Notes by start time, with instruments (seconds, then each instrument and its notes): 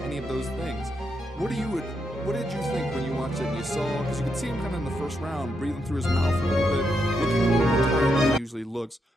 Already playing: double bass section C#2, viola section F3, cello section F4
0.00 viola section A#3, violin section G4
0.19 double bass section C2, timpani C3, viola section G3 C4, cello section G4, violin section G4 E5
0.59 viola section A#3, violin section G#4 F5
0.78 viola section G#3, violin section A#4 G5
0.98 viola section G3, violin section C#5 A#5
1.17 viola section A#3, violin section C5 G#5
1.37 double bass section C#2, viola section F3 C4, violin section A#4 G5, cello section A#4
1.57 viola section F3 C4, violin section G#4 F5
1.77 double bass section C#2, viola section F3 C4, violin section G4 D#5, cello section G#4
1.96 viola section F3 C4, violin section D#4 C5
2.15 double bass section C#2, viola section F3 C4, violin section F4 C#5, cello section A#4
2.35 viola section F3 C4
2.45 violin section G#4 F5
2.53 double bass section D2, viola section F3 B3, cello section B4, violin section B4 G5
2.72 viola section F3 B3, violin section A4 F5
2.92 double bass section D2, viola section F3 B3, cello section G4, violin section G4 E5
3.10 viola section F3 B3, violin section E4 C5
3.29 double bass section D2, viola section F3 B3, violin section F4 D5, cello section A4
3.48 viola section F3 B3
3.58 violin section A4 F5
3.66 double bass section C2, timpani C3, viola section F3 G#3, cello section G#4, violin section G#4 F5
3.86 violin section G4 D#5
4.05 cello section F4, violin section F4 C#5
4.24 violin section D#4 C5
4.43 double bass section C2, viola section E3 G3, violin section E4 A#4, cello section G4
4.63 violin section A#3 G4
4.83 double bass section F2, viola section F3 G#3, violin section A#3 G4, cello section G#4
5.08 timpani F2
5.16 timpani F2
5.24 timpani F2, viola section F3 G#3, violin section G#3 F4
5.31 timpani F2
5.40 timpani F2
5.47 timpani F2
5.55 timpani F2
5.63 timpani F2
5.70 timpani F2
5.78 timpani F2
5.86 timpani F2
5.93 timpani F2
6.04 double bass section F1, cello section F2, timpani F2, bassoon F3, french horn section G#3 F4, viola section G#3 F4, oboe G#4, flute F5, violin section F5 F6, clarinet F5, trumpet section F5
6.23 bassoon F3, oboe G#4, clarinet D#5, flute D#5, violin section D#5 D#6, trumpet section D#5
6.42 double bass section G1, cello section G2, bassoon F3, oboe G#4, viola section A#4, clarinet C#5, flute C#5, violin section C#5 C#6, trumpet section C#5
6.62 bassoon F3, oboe G#4, viola section G#4
6.81 double bass section G#1, cello section G#2, bassoon F3, french horn section G#3 F4, oboe G#4, flute C5, clarinet C5, trumpet section C5, violin section C5 C6
7.01 bassoon F3, oboe G#4
7.11 clarinet D#5, trumpet section D#5, flute D#5, violin section D#5 D#6
7.20 double bass section A#1, cello section A#2, bassoon G3, viola section A#3 G4, french horn section C#4 G4, flute C#5, trumpet section C#5, violin section C#5 C#6, clarinet C#5, oboe C#5
7.39 bassoon G3, oboe C#5
7.49 clarinet G#4, flute G#4, violin section G#4 G#5, trumpet section G#4
7.58 double bass section C2, cello section C3, bassoon G3, french horn section C#4 G4, viola section D#4, violin section A#4 A#5, trumpet section A#4, clarinet A#4, flute A#4, oboe C#5
7.77 bassoon G3, oboe C#5
7.96 double bass section C#2, cello section C#3, bassoon G3, viola section C#4 F4, oboe C#5
8.14 bassoon G3, viola section D#4, oboe C#5, trumpet section D#5, flute D#5, violin section D#5 D#6, clarinet D#5
8.33 double bass section C2, cello section C3, timpani C3, bassoon E3, french horn section A#3 E4, viola section A#3 E4, oboe A#4, clarinet G5, flute G5, trumpet section G5, violin section G5 G6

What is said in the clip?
Any of those things? What do you, what did you think when you watched it and you saw, cause you could see him kind of in the first round, breathing through his mouth a little bit, looking a little more tired than he usually looks.